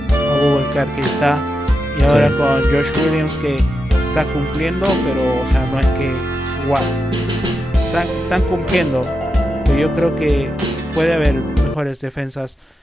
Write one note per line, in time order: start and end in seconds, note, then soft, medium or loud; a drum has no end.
0.00 0.10 C3 medium
0.00 0.11 A#3 medium
0.00 0.09 C4 medium
0.00 0.09 D4 medium
0.00 0.10 A4 medium
0.00 0.09 E5 medium
0.00 1.98 E5 medium
0.00 1.98 D6 medium
0.09 1.05 D2 medium
0.09 1.01 D3 medium
0.09 0.77 C4 medium
0.09 0.77 D4 medium
0.09 0.77 F4 medium
0.09 1.99 F4 medium
0.09 0.74 F4 medium
0.09 0.77 A4 medium
0.09 0.73 A4 medium
0.09 1.99 C5 medium
0.09 0.70 D5 loud
0.09 0.77 E5 medium
0.09 kick loud
0.09 closed hi-hat loud
0.41 closed hi-hat soft
0.72 1.69 A4 medium
0.72 closed hi-hat medium
0.76 1.66 C4 medium
0.76 1.66 F4 medium
1.03 1.64 F2 medium
1.03 1.72 C4 medium
1.03 1.72 D4 medium
1.03 1.73 F4 medium
1.03 1.73 A4 medium
1.03 1.73 E5 medium
1.03 snare loud
1.03 clap medium
1.03 closed hi-hat medium
1.36 closed hi-hat soft
1.68 1.97 C#2 medium
1.68 2.00 C5 medium
1.68 kick medium
1.68 closed hi-hat medium
2.00 2.92 D2 loud
2.00 2.92 D3 medium
2.00 2.68 C4 medium
2.00 2.68 D4 medium
2.00 2.68 F4 medium
2.00 3.56 F4 medium
2.00 2.68 G4 medium
2.00 3.57 G4 medium
2.00 3.55 A#4 loud
2.00 2.95 A#4 medium
2.00 2.69 A#4 medium
2.00 2.95 D5 medium
2.00 2.95 G5 medium
2.00 2.95 C6 medium
2.00 kick loud
2.00 closed hi-hat medium
2.32 closed hi-hat soft
2.62 kick medium
2.62 closed hi-hat medium
2.94 3.55 D#2 medium
2.94 3.87 D#3 medium
2.94 3.63 C#4 medium
2.94 3.63 D#4 medium
2.94 3.64 F4 medium
2.94 3.90 G4 medium
2.94 3.64 G4 medium
2.94 3.64 A#4 medium
2.94 3.90 D#5 medium
2.94 4.85 F5 medium
2.94 3.90 C#6 medium
2.94 snare loud
2.94 clap medium
2.94 closed hi-hat medium
3.27 snare soft
3.27 closed hi-hat soft
3.58 3.89 B1 medium
3.58 kick loud
3.58 closed hi-hat medium
3.90 4.83 C2 medium
3.90 4.83 C3 medium
3.90 4.58 A3 medium
3.90 4.83 A3 medium
3.90 4.59 C4 medium
3.90 4.83 C4 medium
3.90 4.59 F4 medium
3.90 4.22 F4 loud
3.90 4.86 A4 medium
3.90 4.59 A4 medium
3.90 4.86 C5 medium
3.90 4.60 C5 medium
3.90 5.80 C6 medium
3.90 kick loud
3.90 closed hi-hat medium
4.23 4.55 G4 medium
4.23 closed hi-hat soft
4.54 4.87 F4 medium
4.54 closed hi-hat medium
4.85 5.53 C2 medium
4.85 5.78 C3 medium
4.85 5.81 A#3 medium
4.85 5.55 A#3 medium
4.85 5.54 C4 medium
4.85 5.54 D4 medium
4.85 5.78 D4 medium
4.85 5.54 E4 medium
4.85 5.78 E4 medium
4.85 5.55 G4 medium
4.85 5.51 A4 loud
4.85 5.81 D5 medium
4.85 7.71 E5 medium
4.85 snare loud
4.85 clap medium
4.85 closed hi-hat medium
5.19 closed hi-hat soft
5.51 5.80 E1 medium
5.51 5.83 G4 medium
5.51 kick loud
5.51 closed hi-hat medium
5.80 6.74 F1 loud
5.80 6.49 C4 medium
5.80 6.50 F4 medium
5.80 7.72 F4 medium
5.80 6.50 G4 medium
5.80 7.73 G4 medium
5.80 6.50 A4 medium
5.80 6.49 E5 medium
5.80 7.72 A5 medium
5.80 kick loud
5.80 closed hi-hat medium
5.84 7.07 A3 medium
5.84 7.07 C4 medium
5.84 7.07 F4 medium
6.15 closed hi-hat soft
6.46 closed hi-hat medium
6.77 7.38 A1 medium
6.77 7.46 C4 medium
6.77 7.46 F4 medium
6.77 7.46 G4 medium
6.77 7.46 C5 medium
6.77 7.46 E5 medium
6.77 snare medium
6.77 clap loud
7.12 snare medium
7.28 snare medium
7.42 7.71 E1 medium
7.42 snare medium
7.72 9.30 F1 medium
7.72 9.62 F3 medium
7.72 9.64 F3 medium
7.72 8.65 G3 soft
7.72 11.53 A3 medium
7.72 8.66 A3 soft
7.72 9.64 C4 medium
7.72 9.62 E4 soft
7.72 9.64 E4 medium
7.72 8.66 E4 medium
7.72 11.52 A4 medium
7.72 9.62 C5 medium
7.72 8.07 E5 medium
7.72 kick loud
7.72 crash medium
8.06 8.23 C5 medium
8.06 closed hi-hat soft
8.25 8.40 A4 medium
8.37 kick medium
8.37 closed hi-hat medium
8.42 8.65 A#4 medium
8.65 8.71 D5 medium
8.65 clap medium
8.69 9.04 C5 medium
8.69 snare loud
8.69 closed hi-hat medium
9.03 9.20 E5 medium
9.03 closed hi-hat soft
9.21 9.26 F5 medium
9.33 9.63 C#2 medium
9.33 9.62 G3 soft
9.33 9.62 A3 soft
9.33 9.62 E4 soft
9.33 9.67 E5 medium
9.33 kick medium
9.33 closed hi-hat medium
9.65 11.21 D2 medium
9.65 11.55 F#3 medium
9.65 11.23 F#3 medium
9.65 11.55 F#3 medium
9.65 11.55 C4 medium
9.65 11.24 C4 soft
9.65 11.74 D4 medium
9.65 11.24 E4 medium
9.65 11.55 C5 medium
9.65 10.00 D5 loud
9.65 kick loud
9.65 closed hi-hat medium
9.98 10.27 A4 medium
9.98 closed hi-hat soft
10.29 kick medium
10.29 closed hi-hat medium
10.60 snare medium
10.60 clap medium
10.60 closed hi-hat medium
10.78 10.93 F#4 medium
10.78 10.93 A4 medium
10.93 11.08 D5 medium
10.93 snare soft
10.93 closed hi-hat soft
11.10 11.55 A4 medium
11.10 11.55 C5 medium
11.24 11.54 C#2 medium
11.24 11.53 F#3 soft
11.24 11.54 C4 soft
11.24 11.54 E4 medium
11.24 kick medium
11.24 closed hi-hat medium
11.55 11.74 D2 loud
11.55 11.74 F3 medium
11.55 11.74 G3 medium
11.55 11.74 A3 medium
11.55 11.74 A#3 soft
11.55 11.74 F4 medium
11.55 11.74 G4 medium
11.55 11.74 D5 medium
11.55 kick loud
11.55 closed hi-hat medium